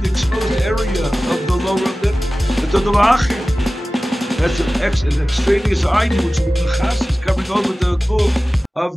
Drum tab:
CC |--------------------------------|--------------------------------|--------------------------------|x-------------------------------|
HH |x-x-x---x---x---x---x-x-xxxxx---|x---x-x-x---x---x---o---x---x---|x-x---x-x---x---x-------x-x-x-x-|x---x---x---x---x---o---x---x---|
TB |x---x---x---x---x---x---x---x---|x---x---x---x---x---x---x---x---|x---x---x---x---x---x---x---x---|--------------------------------|
SD |--o---o-o-o-------o-----ooooo---|--o---o-o-----o---o---o-o-o-o---|--o-----o-o---o-o-o---o-o-o-o-o-|--o---o-o-------------o-o-o---o-|
BD |o---o-------o-------------------|o-----------o-------------------|o-----o-----o-------------------|o-----------o---------------o---|

CC |--------------------------------|--------------------------------|
HH |x---x---x---x---x---x---x---x---|x---x---x---x---x---o---x---x---|
TB |--------------------------------|--------------------------------|
SD |--o---o-o-------------o---o-----|--o---o-o-------------o-o-o-----|
BD |o-----------o---------------o---|o-----------o---------------o---|